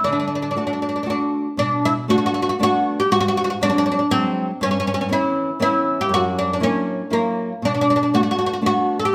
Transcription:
0.04 D3 D4
0.13 D4
0.20 D4
0.28 D4
0.35 D4
0.42 D4
0.51 D4
0.55 A3 D4 F#4
0.67 D4
0.73 D4
0.82 D4
0.89 D4
0.96 D4
1.03 A3 D4 F#4
1.10 D4
1.57 B2 D4
1.85 E4
2.08 A3 B3 D4 F#4
2.18 F#4
2.26 F#4
2.34 F#4
2.42 F#4
2.49 F#4
2.59 A3 B3 D4 F#4
3.00 G4
3.11 G#2 F#4
3.21 F#4
3.28 F#4
3.37 F#4
3.44 F#4
3.50 F#4
3.61 F#3 G#3 C4 D4
3.70 D4
3.78 D4
3.86 D4
3.92 D4
3.99 D4
4.11 F#3 G#3 C4
4.61 G2 C#4
4.71 C#4
4.80 C#4
4.87 C#4
4.94 C#4
5.01 C#4
5.09 E3 B3 C#4 E4
5.60 E3 B3 C#4 E4
6.01 G4
6.09 F#2
6.14 F#4
6.39 D4
6.53 D4
6.60 F#3 A#3 C#4 E4
7.10 F#3 A#3 E4
7.62 B2 D4
7.75 D4
7.81 D4
7.90 D4
7.96 D4
8.03 D4
8.14 A3 B3 D4 F#4
8.23 F#4
8.31 F#4
8.39 F#4
8.46 F#4
8.53 F#4
8.61 A3 B3 D4
8.66 F#4
8.99 A4
9.05 G4

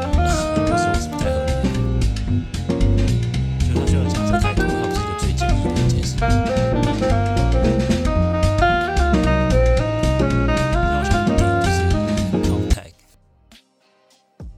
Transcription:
Already playing: F2
0.02 D4, ride
0.13 D#2, kick, ride
0.18 F4
0.29 kick, ride
0.34 D#4
0.40 D2, hi-hat pedal
0.56 D#3 A3 D4, ride
0.67 F2, kick, ride
0.72 F4
0.93 D#2, kick, hi-hat pedal, ride
1.12 D4
1.21 D2, kick, ride
1.25 C4
1.47 C2, kick, hi-hat pedal, ride
1.63 G3 C4 D4, snare
1.74 A#1, kick, ride
2.01 G#1, kick, hi-hat pedal, ride
2.16 ride
2.27 G1, kick
2.42 muted upright bass stroke
2.54 F1, kick, hi-hat pedal, ride
2.69 F3 A#3 C#4, ride
2.80 G1, kick, ride
2.97 snare
3.07 A#1, kick, hi-hat pedal, ride
3.23 ride
3.34 C2, kick, ride
3.60 E2, kick, hi-hat pedal, ride
3.75 F3 A#3 D#4 G#4, ride
3.87 F2, kick, ride
4.05 D4
4.14 G#2 D#4, kick, hi-hat pedal, ride
4.30 F4, kick
4.41 G2 G#4, kick, ride
4.56 F3 A#3 D#4 G4, muted upright bass stroke, kick, ride
4.68 F2, hi-hat pedal
4.84 ride
4.95 D2 G#4, kick, ride
5.22 C2, kick, hi-hat pedal, ride
5.38 F4, ride
5.48 G1 D4, kick, ride
5.64 F3 B3 D4, muted upright bass stroke
5.76 B1, kick, snare, hi-hat pedal, ride
5.84 G1
5.91 F1, kick
6.02 C2, kick, ride
6.18 A#3, kick, ride
6.28 G1, hi-hat pedal
6.44 muted upright bass stroke, snare
6.49 C4
6.56 A#1, kick, snare, ride
6.72 F3 A#3 D4 D#4, kick
6.82 G#1 D4, kick, hi-hat pedal, ride
6.92 snare
6.98 C4, snare, ride
7.09 G1 A#3, kick, ride
7.26 ride
7.36 A#1 F3 A#3 C#4, kick, hi-hat pedal, ride
7.52 C4, ride
7.62 C2 G#3 A#3 E4, snare
7.78 snare
7.89 E2, snare, hi-hat pedal
8.05 D#4, kick, ride
8.15 F2
8.33 D#4
8.43 G2, kick, hi-hat pedal, ride
8.58 F4, kick, ride
8.69 D#2
8.88 G4
8.96 C#2 F4, kick, hi-hat pedal, ride
9.12 F#3 A#3 D#4, snare
9.23 C2 D#4, kick, ride
9.50 A#1 C4, kick, hi-hat pedal, ride
9.66 ride
9.76 A1 D#4, kick, ride
10.03 C2, kick, hi-hat pedal, ride
10.19 F3 G#3 C#4, ride
10.30 A#1, kick, ride
10.48 D#4
10.56 C2, kick, hi-hat pedal, ride
10.73 F4, kick, ride
10.83 C#2
11.02 G4
11.10 G#2 F4, kick, hi-hat pedal, ride
11.27 F3 A#3 C#4 D#4, ride
11.37 G2 F4, kick, ride
11.64 F2 G4, kick, hi-hat pedal, ride
11.80 ride
11.90 G#2 D#4, kick, ride
12.07 snare
12.17 F#2, kick, hi-hat pedal, ride
12.33 F3 A#3 D#4 G#4
12.44 F2, kick, ride

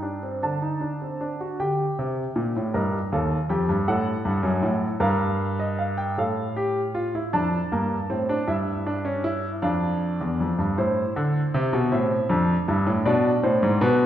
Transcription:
Already playing: G2 G5
0.03 D4
0.23 C4
0.43 D3 D4 A5
0.62 D#4
0.81 D4
1.02 C4
1.21 D4
1.41 F#4
1.60 D3 G4 G5
1.99 C3
2.36 A#2
2.56 A2
2.74 G2 A#4 D#5
3.12 D#2 A4 F5
3.49 F2 G4 G5
3.69 G2
3.88 A2 A4 F#5
4.25 G2
4.43 F#2
4.62 A2
5.00 G2 A#4 F5
5.59 D#5
5.79 F5
5.98 G5
6.17 A2 A4 F5
6.57 G4
6.95 F4
7.15 E4
7.33 F2 D4 A5
7.72 G2 A#3
8.10 A2 C4
8.29 D4
8.48 G2 E4 E5
8.86 D4
9.05 C#4
9.24 E4
9.62 F2 D4 F5
10.21 E2
10.40 F2
10.59 G2
10.78 A2 E4 C5
11.16 D3
11.54 C3
11.73 B2
11.92 A2 C4 E5
12.29 F2 D4
12.68 G2 E4
12.87 A2
13.05 B2 D4 D5
13.43 A2 C5
13.63 G#2
13.81 B2 B4

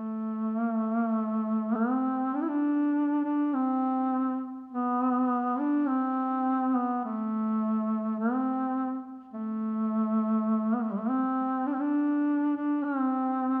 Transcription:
Already playing: A3
0.57 A#3
0.74 A3
0.93 A#3
1.10 A3
1.75 C4
2.34 D4
2.42 E4
2.48 D4
3.25 D4
3.54 C4
4.72 B3
5.59 D4
5.88 C4
6.75 B3
7.05 A3
8.20 C4
9.34 A3
10.74 B3
10.82 A3
10.91 G3
10.99 A3
11.09 C4
11.67 D4
11.74 C4
11.81 D4
12.57 D4
12.84 C4

